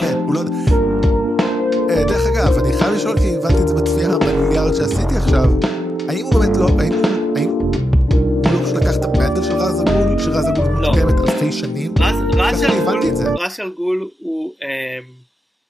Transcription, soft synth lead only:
0, 0, Header, 1, 2, 480
1, 0, Start_track
1, 0, Tempo, 705882
1, 462, Time_signature, 4, 2, 24, 8
1, 9101, End_track
2, 0, Start_track
2, 0, Title_t, "Soft synth lead"
2, 0, Program_c, 0, 80
2, 0, Note_on_c, 0, 72, 83
2, 109, Note_off_c, 0, 72, 0
2, 479, Note_on_c, 0, 70, 96
2, 923, Note_off_c, 0, 70, 0
2, 956, Note_on_c, 0, 72, 100
2, 1307, Note_off_c, 0, 72, 0
2, 1337, Note_on_c, 0, 74, 92
2, 1420, Note_off_c, 0, 74, 0
2, 1436, Note_on_c, 0, 70, 94
2, 1646, Note_off_c, 0, 70, 0
2, 1679, Note_on_c, 0, 72, 75
2, 2363, Note_off_c, 0, 72, 0
2, 6236, Note_on_c, 0, 74, 89
2, 6681, Note_off_c, 0, 74, 0
2, 6712, Note_on_c, 0, 75, 85
2, 7065, Note_off_c, 0, 75, 0
2, 7095, Note_on_c, 0, 76, 83
2, 7197, Note_on_c, 0, 74, 70
2, 7207, Note_off_c, 0, 76, 0
2, 7406, Note_off_c, 0, 74, 0
2, 7438, Note_on_c, 0, 72, 83
2, 7788, Note_off_c, 0, 72, 0
2, 8153, Note_on_c, 0, 70, 98
2, 8600, Note_off_c, 0, 70, 0
2, 8632, Note_on_c, 0, 72, 90
2, 8985, Note_off_c, 0, 72, 0
2, 9013, Note_on_c, 0, 74, 83
2, 9098, Note_off_c, 0, 74, 0
2, 9101, End_track
0, 0, End_of_file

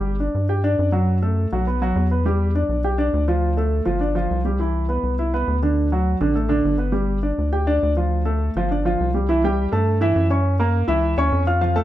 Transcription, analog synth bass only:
0, 0, Header, 1, 2, 480
1, 0, Start_track
1, 0, Key_signature, 1, "major"
1, 0, Tempo, 292826
1, 1770, Time_signature, 4, 2, 24, 8
1, 19410, End_track
2, 0, Start_track
2, 0, Title_t, "Analog synth bass"
2, 0, Program_c, 0, 38
2, 0, Note_on_c, 0, 31, 91
2, 478, Note_off_c, 0, 31, 0
2, 568, Note_on_c, 0, 43, 75
2, 1239, Note_off_c, 0, 43, 0
2, 1292, Note_on_c, 0, 42, 87
2, 2404, Note_off_c, 0, 42, 0
2, 2501, Note_on_c, 0, 35, 76
2, 3168, Note_off_c, 0, 35, 0
2, 3209, Note_on_c, 0, 40, 102
2, 4324, Note_off_c, 0, 40, 0
2, 4408, Note_on_c, 0, 35, 80
2, 5083, Note_off_c, 0, 35, 0
2, 5139, Note_on_c, 0, 38, 95
2, 6251, Note_off_c, 0, 38, 0
2, 6336, Note_on_c, 0, 31, 80
2, 7009, Note_off_c, 0, 31, 0
2, 7059, Note_on_c, 0, 36, 87
2, 8172, Note_off_c, 0, 36, 0
2, 8250, Note_on_c, 0, 36, 71
2, 8926, Note_off_c, 0, 36, 0
2, 8977, Note_on_c, 0, 38, 87
2, 10091, Note_off_c, 0, 38, 0
2, 10175, Note_on_c, 0, 33, 86
2, 10849, Note_off_c, 0, 33, 0
2, 10893, Note_on_c, 0, 31, 100
2, 12010, Note_off_c, 0, 31, 0
2, 12103, Note_on_c, 0, 38, 79
2, 12773, Note_off_c, 0, 38, 0
2, 12831, Note_on_c, 0, 38, 89
2, 13937, Note_off_c, 0, 38, 0
2, 14028, Note_on_c, 0, 31, 79
2, 14694, Note_off_c, 0, 31, 0
2, 14759, Note_on_c, 0, 36, 89
2, 15857, Note_off_c, 0, 36, 0
2, 15942, Note_on_c, 0, 43, 84
2, 16608, Note_off_c, 0, 43, 0
2, 16651, Note_on_c, 0, 42, 94
2, 17758, Note_off_c, 0, 42, 0
2, 17841, Note_on_c, 0, 37, 75
2, 18290, Note_off_c, 0, 37, 0
2, 18316, Note_on_c, 0, 39, 72
2, 18543, Note_off_c, 0, 39, 0
2, 18559, Note_on_c, 0, 41, 96
2, 19410, Note_off_c, 0, 41, 0
2, 19410, End_track
0, 0, End_of_file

